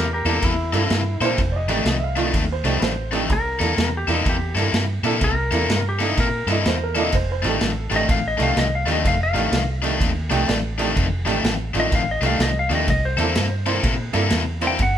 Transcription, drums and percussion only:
0.26 snare soft
0.26 ride medium
0.42 kick loud
0.42 snare soft
0.42 ride medium
0.73 snare soft
0.73 ride medium
0.90 snare loud
0.90 ride medium
1.21 snare soft
1.21 ride medium
1.38 kick loud
1.38 snare soft
1.38 ride medium
1.68 snare soft
1.68 ride medium
1.86 snare loud
1.86 ride medium
2.16 snare soft
2.16 ride medium
2.34 kick loud
2.34 snare soft
2.34 ride medium
2.65 snare soft
2.65 ride medium
2.82 snare loud
2.82 ride medium
3.13 snare soft
3.13 ride medium
3.30 kick loud
3.30 snare soft
3.30 ride medium
3.61 snare soft
3.61 ride medium
3.78 snare loud
3.78 ride medium
4.08 snare soft
4.08 ride medium
4.26 kick loud
4.26 snare soft
4.26 ride medium
4.57 snare soft
4.57 ride medium
4.74 snare loud
4.74 ride medium
5.04 snare soft
5.04 ride medium
5.21 kick loud
5.21 snare soft
5.21 ride medium
5.52 snare soft
5.52 ride medium
5.70 snare loud
5.70 ride medium
6.00 snare soft
6.00 ride medium
6.17 kick loud
6.17 snare soft
6.17 ride medium
6.48 snare soft
6.48 ride medium
6.65 snare loud
6.65 ride medium
6.95 snare soft
6.95 ride medium
7.12 kick medium
7.12 snare soft
7.12 ride medium
7.44 snare soft
7.44 ride medium
7.61 snare loud
7.61 ride medium
7.91 snare soft
7.91 ride medium
8.09 kick loud
8.09 snare soft
8.09 ride medium
8.40 snare soft
8.40 ride medium
8.57 snare medium
8.57 ride medium
8.88 snare soft
8.88 ride medium
9.05 kick loud
9.05 snare soft
9.05 ride medium
9.36 snare soft
9.36 ride medium
9.52 snare loud
9.52 ride medium
9.84 snare soft
9.84 ride medium
10.01 kick loud
10.01 snare soft
10.01 ride medium
10.31 snare soft
10.31 ride medium
10.49 snare loud
10.49 ride medium
10.79 snare soft
10.79 ride medium
10.96 kick loud
10.96 snare soft
10.96 ride medium
11.27 snare soft
11.27 ride medium
11.44 snare loud
11.44 ride medium
11.75 snare soft
11.75 ride medium
11.92 kick loud
11.92 snare soft
11.92 ride medium
12.23 snare soft
12.23 ride medium
12.40 snare loud
12.40 ride medium
12.71 snare soft
12.71 ride medium
12.88 kick loud
12.88 snare soft
12.88 ride medium
13.18 snare soft
13.18 ride medium
13.35 snare loud
13.35 ride medium
13.66 snare soft
13.66 ride medium
13.83 kick loud
13.83 snare soft
13.83 ride medium
14.13 snare soft
14.13 ride medium
14.30 snare loud
14.30 ride medium
14.61 snare soft
14.61 ride medium
14.79 kick loud
14.79 snare soft
14.79 ride medium

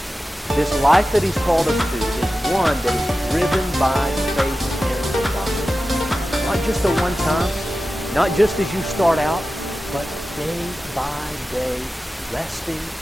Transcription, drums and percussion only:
0.50 kick loud
0.50 closed hi-hat loud
0.50 tambourine soft
0.61 closed hi-hat medium
0.72 open hi-hat loud
0.72 tambourine medium
0.83 closed hi-hat medium
0.83 tambourine soft
0.93 kick loud
0.93 clap loud
0.93 closed hi-hat loud
0.93 tambourine soft
1.04 closed hi-hat medium
1.15 open hi-hat loud
1.15 tambourine medium
1.26 closed hi-hat medium
1.26 tambourine soft
1.36 kick loud
1.36 closed hi-hat loud
1.36 tambourine soft
1.47 closed hi-hat medium
1.58 open hi-hat loud
1.58 tambourine medium
1.69 tambourine soft
1.80 kick loud
1.80 clap loud
1.80 closed hi-hat loud
1.80 tambourine soft
1.90 closed hi-hat medium
2.01 open hi-hat loud
2.01 tambourine medium
2.12 closed hi-hat medium
2.12 tambourine soft
2.23 kick loud
2.23 closed hi-hat medium
2.23 tambourine soft
2.33 closed hi-hat medium
2.44 open hi-hat loud
2.44 tambourine medium
2.55 closed hi-hat medium
2.55 tambourine soft
2.66 kick loud
2.66 clap loud
2.66 closed hi-hat loud
2.66 tambourine soft
2.77 closed hi-hat medium
2.87 clap medium
2.87 open hi-hat loud
2.87 tambourine medium
2.98 open hi-hat medium
2.98 tambourine soft
3.09 kick loud
3.09 closed hi-hat medium
3.09 tambourine soft
3.20 closed hi-hat medium
3.30 kick medium
3.30 open hi-hat loud
3.30 tambourine medium
3.41 tambourine soft
3.52 kick loud
3.52 clap loud
3.52 closed hi-hat medium
3.52 tambourine soft
3.63 closed hi-hat medium
3.74 open hi-hat loud
3.74 tambourine medium
3.85 closed hi-hat medium
3.85 tambourine soft
3.95 kick loud
3.95 closed hi-hat medium
3.95 tambourine soft
4.06 closed hi-hat medium
4.17 open hi-hat loud
4.17 tambourine medium
4.28 closed hi-hat medium
4.28 tambourine soft
4.39 kick loud
4.39 clap loud
4.39 closed hi-hat medium
4.39 tambourine soft
4.49 closed hi-hat medium
4.60 open hi-hat loud
4.60 tambourine medium
4.71 closed hi-hat soft
4.71 tambourine soft
4.82 kick loud
4.82 closed hi-hat medium
4.82 tambourine soft
4.93 closed hi-hat medium
5.03 open hi-hat loud
5.03 tambourine medium
5.14 closed hi-hat medium
5.14 tambourine soft
5.25 kick loud
5.25 clap loud
5.25 closed hi-hat medium
5.25 tambourine soft
5.36 closed hi-hat medium
5.46 open hi-hat loud
5.46 tambourine medium
5.57 closed hi-hat medium
5.57 tambourine soft
5.68 kick loud
5.68 closed hi-hat medium
5.68 tambourine soft
5.79 closed hi-hat medium
5.90 open hi-hat loud
5.90 tambourine medium
6.00 tambourine soft
6.11 kick loud
6.11 clap loud
6.11 closed hi-hat medium
6.11 tambourine soft
6.22 closed hi-hat medium
6.33 clap medium
6.33 open hi-hat loud
6.33 tambourine medium
6.43 open hi-hat medium
6.43 tambourine soft
6.54 kick loud
6.54 closed hi-hat medium
6.54 tambourine soft
6.65 closed hi-hat soft
6.76 kick medium
6.76 open hi-hat loud
6.76 tambourine medium
6.87 closed hi-hat medium
6.87 tambourine soft
6.97 kick loud
6.97 clap loud
6.97 closed hi-hat medium
6.97 tambourine soft
7.08 closed hi-hat soft
7.19 open hi-hat loud
7.19 tambourine medium
7.30 closed hi-hat medium
7.30 tambourine soft
7.41 kick loud
7.41 crash medium

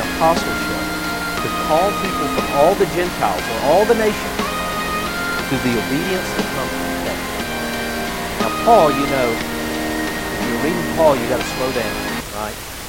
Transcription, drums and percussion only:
0.03 ride medium
0.36 snare loud
0.36 ride loud
0.70 ride medium
1.04 ride medium
1.37 kick loud
1.37 ride loud
1.71 ride medium
2.05 kick medium
2.05 ride medium
2.38 snare loud
2.38 ride loud
2.72 ride medium
3.05 ride medium
3.38 kick loud
3.38 crash loud
3.72 ride medium
4.06 ride medium
4.39 snare loud
4.39 ride loud
4.72 ride loud
5.06 ride medium
5.39 kick loud
5.39 ride loud
5.72 ride medium
6.05 ride medium
6.39 snare loud
6.39 ride loud
6.73 ride medium
7.06 ride medium
7.39 kick loud
7.39 ride loud
7.73 ride medium
8.07 ride medium
8.40 snare loud
8.40 ride loud
8.74 ride medium
9.08 ride medium
9.41 kick loud
9.41 ride loud
9.74 ride medium
10.07 kick medium
10.07 ride medium
10.41 snare medium
10.75 high tom medium
10.91 mid tom medium
11.07 mid tom loud
11.41 kick loud
11.41 splash medium
11.41 crash loud
11.74 ride medium
12.08 ride loud

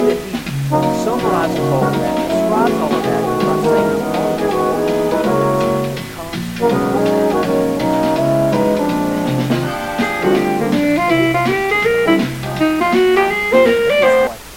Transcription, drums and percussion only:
0.10 ride medium
0.33 snare soft
0.46 hi-hat pedal medium
0.46 ride medium
0.82 ride medium
1.19 hi-hat pedal medium
1.19 ride medium
1.43 ride soft
1.56 ride medium
1.93 hi-hat pedal medium
1.93 ride medium
2.05 snare soft
2.16 snare soft
2.16 ride soft
2.30 ride medium
2.67 hi-hat pedal medium
2.67 ride medium
2.91 snare medium
2.91 ride soft
3.04 ride medium
3.40 hi-hat pedal soft
3.40 ride medium
3.64 ride medium
3.77 ride medium
4.14 hi-hat pedal medium
4.14 ride medium
4.38 ride soft
4.51 ride medium
4.87 hi-hat pedal soft
4.87 ride medium
5.11 kick medium
5.11 ride medium
5.24 ride medium
5.60 hi-hat pedal medium
5.60 ride medium
5.84 ride soft
5.97 ride medium
6.33 hi-hat pedal medium
6.33 ride medium
6.56 ride medium
6.69 ride medium
7.06 hi-hat pedal medium
7.06 ride medium
7.30 ride soft
7.43 ride medium
7.79 hi-hat pedal medium
7.79 ride medium
7.91 snare soft
8.03 snare soft
8.03 ride medium
8.16 ride medium
8.52 hi-hat pedal medium
8.52 ride medium
8.76 ride medium
8.89 ride medium
9.26 snare soft
9.26 hi-hat pedal medium
9.38 snare medium
9.50 snare medium
9.62 kick medium
9.62 crash medium
9.98 snare medium
9.98 hi-hat pedal soft
9.98 ride medium
10.22 ride soft
10.35 snare soft
10.35 ride medium
10.59 kick medium
10.72 snare medium
10.72 hi-hat pedal soft
10.72 ride medium
10.96 ride soft
11.09 ride medium
11.45 snare medium
11.45 hi-hat pedal medium
11.45 ride medium
11.69 ride soft
11.82 ride medium
12.19 snare medium
12.19 hi-hat pedal medium
12.19 ride medium
12.43 ride soft
12.56 ride medium
12.80 snare soft
12.92 snare medium
12.92 hi-hat pedal medium
12.92 ride medium
13.16 ride medium
13.53 snare soft
13.66 snare medium
13.66 hi-hat pedal medium
13.66 ride medium
13.89 ride soft
14.02 ride medium

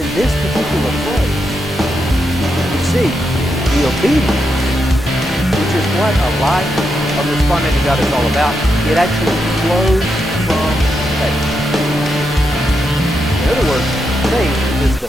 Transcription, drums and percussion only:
0.24 kick medium
0.55 snare loud
0.55 open hi-hat medium
1.02 snare soft
1.17 kick loud
1.17 open hi-hat medium
1.79 snare loud
1.79 open hi-hat medium
2.11 kick loud
2.42 snare medium
2.57 snare medium
2.89 high tom medium
3.04 mid tom medium
3.35 floor tom medium
3.51 floor tom medium
3.66 kick loud
3.66 crash loud
3.97 ride medium
4.28 snare loud
4.28 ride loud
4.60 ride medium
4.91 kick loud
4.91 ride medium
5.22 ride medium
5.53 snare loud
5.53 ride loud
5.84 ride medium
6.15 kick loud
6.15 ride loud
6.47 ride medium
6.78 snare loud
6.78 ride loud
7.09 ride medium
7.40 kick loud
7.40 ride loud
7.71 kick medium
7.71 ride medium
8.02 snare loud
8.02 ride loud
8.34 ride medium
8.64 kick loud
8.64 ride loud
8.96 ride medium
9.27 snare loud
9.27 ride loud
9.57 ride medium
9.87 kick loud
9.87 ride loud
10.19 ride medium
10.50 snare loud
10.50 ride loud
10.80 kick loud
10.80 crash medium
11.43 ride medium
11.74 snare loud
11.74 ride loud
12.06 ride medium
12.37 kick loud
12.37 ride loud
12.68 kick medium
12.68 ride medium
13.00 high tom medium
13.30 mid tom medium
13.46 kick medium
13.61 kick loud
13.61 crash medium
13.93 ride medium
14.24 snare loud
14.24 ride loud
14.55 ride medium
14.86 kick loud
14.86 ride loud

